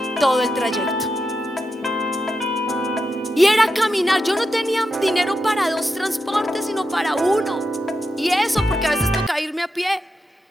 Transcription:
0.00 0.40 A3 medium
0.00 0.41 C4 medium
0.00 0.41 E4 medium
0.00 0.42 G4 medium
0.00 0.42 A4 medium
0.00 0.16 C5 medium
0.00 shaker soft
0.16 0.72 B4 medium
0.16 low woodblock medium
0.16 shaker soft
0.32 shaker soft
0.43 1.81 B3 medium
0.43 1.81 C4 medium
0.43 1.82 E4 medium
0.43 1.82 G4 medium
0.43 1.83 B4 medium
0.43 shaker medium
0.60 shaker soft
0.72 1.84 A4 medium
0.72 shaker soft
0.87 low woodblock medium
0.87 shaker soft
1.01 shaker medium
1.16 shaker soft
1.29 shaker soft
1.44 shaker soft
1.57 low woodblock medium
1.57 shaker medium
1.72 shaker soft
1.83 2.65 A3 medium
1.83 2.65 C4 medium
1.83 2.66 E4 medium
1.83 2.66 G4 medium
1.83 2.67 A4 medium
1.83 2.40 C5 medium
1.83 shaker soft
2.00 shaker soft
2.13 shaker medium
2.28 low woodblock medium
2.28 shaker soft
2.40 3.77 B4 medium
2.40 shaker soft
2.56 shaker soft
2.67 4.05 B3 medium
2.67 4.05 C4 medium
2.67 4.06 E4 medium
2.67 4.06 G4 medium
2.67 4.07 B4 medium
2.67 shaker medium
2.84 shaker soft
2.97 low woodblock medium
2.97 shaker soft
3.12 shaker soft
3.25 shaker medium
3.40 shaker soft
3.53 shaker soft
3.68 low woodblock medium
3.68 shaker soft
3.81 shaker medium
3.96 shaker soft
4.07 4.89 C4 medium
4.07 4.90 D4 medium
4.07 4.90 E4 medium
4.07 4.90 G4 medium
4.07 4.91 A4 medium
4.07 shaker soft
4.24 shaker soft
4.37 low woodblock medium
4.37 shaker medium
4.52 shaker soft
4.65 shaker soft
4.80 shaker soft
4.91 6.29 C4 medium
4.91 6.30 D4 medium
4.91 6.30 E4 medium
4.91 6.31 G4 medium
4.91 6.31 B4 medium
4.91 shaker medium
5.08 low woodblock medium
5.08 shaker soft
5.22 shaker soft
5.36 shaker soft
5.50 shaker medium
5.64 shaker soft
5.77 low woodblock medium
5.77 shaker soft
5.92 shaker soft
6.06 shaker medium
6.20 shaker soft
6.31 7.13 C4 medium
6.31 7.14 D4 medium
6.31 7.14 E4 medium
6.31 7.15 G4 medium
6.31 7.15 A4 medium
6.31 shaker soft
6.48 low woodblock medium
6.48 shaker soft
6.62 shaker medium
6.77 shaker soft
6.90 shaker soft
7.05 shaker soft
7.16 8.54 C4 medium
7.16 8.54 D4 medium
7.16 8.54 E4 medium
7.16 8.55 G4 medium
7.16 8.56 B4 medium
7.16 low woodblock medium
7.16 shaker medium
7.33 shaker soft
7.46 shaker soft
7.61 shaker soft
7.74 shaker medium
7.88 low woodblock medium
7.88 shaker soft
8.02 shaker soft
8.17 shaker soft
8.30 shaker medium
8.45 shaker soft
8.56 8.70 A1 medium
8.56 9.27 A3 medium
8.56 9.27 C4 medium
8.56 9.27 E4 medium
8.56 9.27 G4 medium
8.56 8.87 A4 medium
8.56 9.27 B4 medium
8.56 kick loud
8.56 shaker soft
8.72 low woodblock medium
8.72 shaker soft
8.86 9.27 G4 medium
8.86 shaker medium
9.00 9.27 A2 medium
9.00 kick loud
9.00 shaker soft
9.14 finger snap loud
9.14 low woodblock medium
9.14 shaker soft

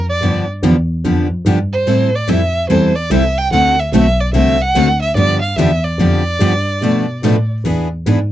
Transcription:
0.00 0.20 F2 medium
0.09 0.47 D5 medium
0.21 0.61 G2 medium
0.21 0.43 D3 medium
0.21 0.44 F3 medium
0.21 0.44 B3 medium
0.21 0.44 D4 medium
0.21 0.44 G4 medium
0.63 1.03 E2 medium
0.63 0.75 D3 medium
0.63 0.75 F3 medium
0.63 0.75 B3 loud
0.63 0.75 D4 medium
0.63 0.75 G4 loud
1.04 1.29 F2 medium
1.04 1.26 D3 medium
1.04 1.26 F3 medium
1.04 1.27 B3 medium
1.04 1.27 D4 medium
1.04 1.27 G4 medium
1.30 1.44 F2 soft
1.46 1.86 G2 medium
1.46 1.57 D3 medium
1.46 1.58 F3 medium
1.46 1.58 B3 medium
1.46 1.58 D4 medium
1.46 1.58 G4 medium
1.73 2.17 C5 medium
1.86 2.26 A2 medium
1.86 2.09 E3 medium
1.86 2.09 G3 medium
1.86 2.09 C4 medium
1.86 2.09 E4 medium
1.86 2.09 A4 medium
2.15 2.30 D5 medium
2.28 2.68 F2 medium
2.28 2.40 E3 medium
2.28 2.40 G3 medium
2.28 2.40 C4 medium
2.28 2.40 E4 medium
2.28 2.40 A4 medium
2.28 2.69 E5 loud
2.69 3.09 E2 medium
2.69 2.92 E3 medium
2.69 2.92 G3 medium
2.69 2.92 C4 medium
2.69 2.92 E4 medium
2.69 2.92 A4 medium
2.69 2.97 C5 medium
2.95 3.12 D5 medium
3.10 3.51 C2 medium
3.10 3.22 E3 medium
3.10 3.23 G3 medium
3.10 3.23 C4 medium
3.10 3.23 E4 medium
3.10 3.23 A4 medium
3.10 3.39 E5 loud
3.38 3.52 G5 loud
3.51 3.92 D2 medium
3.51 3.74 D3 medium
3.51 3.74 A3 medium
3.51 3.75 C4 medium
3.51 3.75 F#4 medium
3.51 3.75 A4 medium
3.51 3.81 F#5 loud
3.79 3.93 E5 medium
3.92 4.33 B1 medium
3.92 4.05 D3 medium
3.92 4.05 A3 medium
3.92 4.05 C4 loud
3.92 4.05 F#4 loud
3.92 4.05 A4 medium
3.92 4.22 E5 loud
4.20 4.33 D5 medium
4.34 4.74 C2 medium
4.34 4.56 D3 medium
4.34 4.57 A3 medium
4.34 4.57 C4 medium
4.34 4.57 F#4 medium
4.34 4.57 A4 medium
4.34 4.63 E5 loud
4.62 5.02 F#5 loud
4.75 5.15 D2 medium
4.75 4.87 D3 medium
4.75 4.87 A3 medium
4.75 4.87 C4 medium
4.75 4.87 F#4 medium
4.75 4.88 A4 medium
5.02 5.16 E5 medium
5.15 5.56 G2 medium
5.15 5.39 D3 medium
5.15 5.39 F3 medium
5.15 5.39 B3 medium
5.15 5.39 D4 medium
5.15 5.39 G4 medium
5.15 5.41 D5 loud
5.42 5.58 F5 medium
5.56 5.98 E2 medium
5.56 5.70 D3 medium
5.56 5.70 F3 medium
5.56 5.70 B3 medium
5.56 5.70 D4 loud
5.56 5.70 G4 medium
5.56 5.86 E5 medium
5.84 7.50 D5 medium
5.98 6.39 F2 medium
5.98 6.22 D3 medium
5.98 6.22 F3 medium
5.98 6.22 B3 medium
5.98 6.22 D4 medium
5.98 6.22 G4 medium
6.40 6.80 G2 medium
6.40 6.52 D3 medium
6.40 6.52 F3 medium
6.40 6.53 B3 medium
6.40 6.53 D4 medium
6.40 6.53 G4 medium
6.81 7.22 B2 medium
6.81 7.04 B2 medium
6.81 7.04 F3 medium
6.81 7.04 A3 medium
6.81 7.04 D4 medium
6.81 7.05 A4 medium
6.81 7.05 B4 medium
7.23 7.63 A2 medium
7.23 7.35 B2 medium
7.23 7.35 F3 medium
7.23 7.35 A3 medium
7.23 7.36 D4 loud
7.23 7.36 A4 medium
7.23 7.36 B4 medium
7.64 8.04 E2 medium
7.64 7.87 E3 medium
7.64 7.87 B3 medium
7.64 7.87 D4 medium
7.64 7.87 G#4 medium
7.64 7.87 B4 medium
8.06 8.32 G#2 medium
8.06 8.18 E3 medium
8.06 8.18 B3 medium
8.06 8.18 D4 medium
8.06 8.18 G#4 medium
8.06 8.19 B4 medium

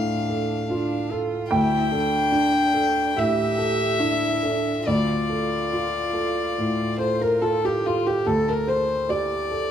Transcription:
0.00 1.51 D2 soft
0.00 0.54 A2 soft
0.00 0.69 D4 soft
0.00 0.70 F4 soft
0.00 0.29 A4 soft
0.00 1.06 F5 medium
0.00 1.11 F5 medium
0.29 0.94 A4 soft
0.70 1.13 D4 medium
0.70 1.35 F4 soft
1.11 1.53 F4 medium
1.11 1.52 A4 soft
1.51 3.13 D2 soft
1.51 1.94 E4 medium
1.51 3.13 G5 medium
1.51 3.20 G5 medium
1.92 3.17 D4 medium
1.92 2.58 A4 soft
2.32 3.00 D4 soft
2.74 3.42 A4 soft
3.17 3.85 A2 soft
3.17 4.03 G4 medium
3.17 4.82 E5 medium
3.17 4.89 E5 medium
3.58 4.26 A4 soft
4.00 4.68 D4 soft
4.00 4.46 E4 medium
4.43 4.86 D4 soft
4.43 4.85 A4 soft
4.87 6.53 D2 soft
4.87 7.81 F4 medium
4.87 6.95 D5 medium
4.87 6.99 D5 soft
5.29 5.98 A4 soft
5.73 6.40 F4 soft
6.14 6.81 A4 soft
6.58 7.25 A2 soft
6.98 7.40 A4 soft
6.98 7.18 C5 soft
6.98 7.23 C5 soft
7.21 7.40 A#4 soft
7.21 7.44 A#4 soft
7.41 7.85 F4 soft
7.41 7.61 A4 medium
7.41 7.67 A4 soft
7.65 7.84 G4 soft
7.65 7.88 G4 soft
7.85 8.08 F4 soft
7.85 8.05 F4 soft
7.85 8.25 A4 soft
8.07 8.29 G4 soft
8.07 8.26 G4 soft
8.26 9.70 D2 soft
8.26 8.46 A4 medium
8.26 8.50 A4 soft
8.48 8.70 A#4 soft
8.48 8.68 A#4 soft
8.67 9.34 A4 soft
8.67 9.06 C5 soft
8.67 9.12 C5 soft
9.09 9.70 G4 soft
9.09 9.70 D5 medium
9.09 9.70 D5 soft
9.51 9.70 A4 soft

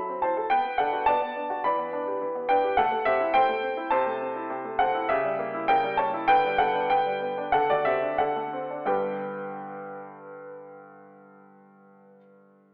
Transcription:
0.00 0.50 F#3 medium
0.00 0.19 E5 medium
0.00 0.23 B5 loud
0.09 0.31 C4 medium
0.22 0.45 E4 medium
0.22 0.49 C5 medium
0.22 0.50 A5 medium
0.37 0.51 A4 medium
0.50 0.64 B3 medium
0.50 0.77 B4 medium
0.50 0.79 G5 loud
0.65 0.88 B3 medium
0.78 1.02 D4 medium
0.78 1.06 A4 medium
0.78 1.07 F#5 loud
0.93 1.16 F#4 medium
1.06 1.20 B3 medium
1.06 1.61 D5 medium
1.06 1.64 A5 loud
1.22 1.45 B3 medium
1.36 1.59 D4 medium
1.50 1.65 F#4 medium
1.64 2.20 E3 medium
1.64 2.46 D5 medium
1.64 2.50 B5 loud
1.79 2.02 B3 medium
1.93 2.16 D4 medium
2.07 2.30 G4 medium
2.22 2.76 E3 medium
2.35 2.58 B3 medium
2.49 2.73 D4 medium
2.49 2.76 B4 medium
2.49 2.78 G5 loud
2.64 2.78 G4 medium
2.77 2.90 A3 medium
2.77 3.05 A4 medium
2.77 3.06 F#5 loud
2.92 3.15 A3 medium
3.05 3.29 C4 medium
3.05 3.33 G4 medium
3.05 3.34 E5 loud
3.20 3.43 E4 medium
3.34 3.47 A3 medium
3.34 3.88 C5 medium
3.34 3.92 G5 loud
3.49 3.72 A3 medium
3.63 3.86 C4 medium
3.77 3.92 E4 medium
3.91 4.49 C3 loud
3.91 4.76 C5 medium
3.91 4.79 A5 loud
4.06 4.30 A3 medium
4.21 4.45 C4 medium
4.36 4.59 E4 medium
4.50 5.08 C3 medium
4.65 4.89 A3 medium
4.79 5.04 C4 medium
4.79 5.08 A4 medium
4.79 5.09 F#5 loud
4.95 5.10 E4 medium
5.09 5.68 C#3 loud
5.09 5.65 G4 medium
5.09 5.68 E5 loud
5.24 5.48 G3 medium
5.39 5.63 A#3 medium
5.54 5.78 E4 medium
5.68 6.27 C#3 medium
5.68 5.97 A#4 medium
5.68 5.98 G5 loud
5.84 6.08 G3 medium
5.97 6.23 A#3 medium
5.97 6.27 C#5 medium
5.97 6.28 A5 loud
6.14 6.29 E4 medium
6.28 6.89 D3 medium
6.28 6.57 B4 medium
6.28 6.59 G5 loud
6.44 6.69 G3 medium
6.58 6.84 B3 medium
6.58 6.88 A4 medium
6.58 6.90 F#5 loud
6.75 7.00 D4 medium
6.90 7.52 D3 medium
6.90 7.50 B4 medium
6.90 7.53 G5 loud
7.06 7.31 G3 medium
7.22 7.47 B3 medium
7.38 7.54 D4 medium
7.52 8.18 D3 medium
7.52 7.68 A4 loud
7.52 7.69 F#5 loud
7.69 7.96 A3 medium
7.69 7.86 F#4 medium
7.69 7.86 D5 loud
7.85 8.12 C4 medium
7.85 8.17 G4 medium
7.85 8.19 E5 loud
8.02 8.29 D4 medium
8.18 8.84 D3 medium
8.18 8.84 A4 medium
8.18 8.87 F#5 medium
8.36 8.64 A3 medium
8.53 8.81 C4 medium
8.71 8.85 D4 medium
8.85 12.17 G2 medium
8.85 12.17 D3 medium
8.85 12.18 B3 medium
8.85 12.18 D4 medium
8.85 12.18 G4 medium
8.85 12.19 B4 medium
8.85 12.18 G5 medium

